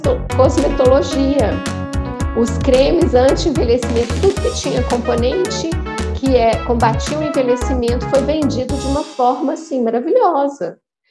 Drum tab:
CC |--------------------------------|--------------------------------|x-------------------------------|--------------------------------|
HH |x---x---x---x---x---x---x---x---|x---x---x---x---x---x---x---o---|x---x---x---x---x---x---x---x---|x---x---x---x---x---x---x---x---|
CP |--------x---------------x-------|--------x-----------------------|--------x---------------x-------|--------x---------------x-------|
SD |--------o---------------o-------|--------o---------------oooooooo|--------o---------------o-------|--------o---------------o-------|
BD |o-----o-----o-------o-------o---|o-----o-----o-------o-----------|o-----o-----o-------o-------o---|o-----o-------------o-----------|

CC |x-------------------------------|
HH |--------------------------------|
CP |--------------------------------|
SD |--------------------------------|
BD |o-------------------------------|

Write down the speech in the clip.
cosmetologia. Os cremes anti-envelhecimento, tudo que tinha componente que é, combatia o envelhecimento foi vendido de uma forma assim maravilhosa.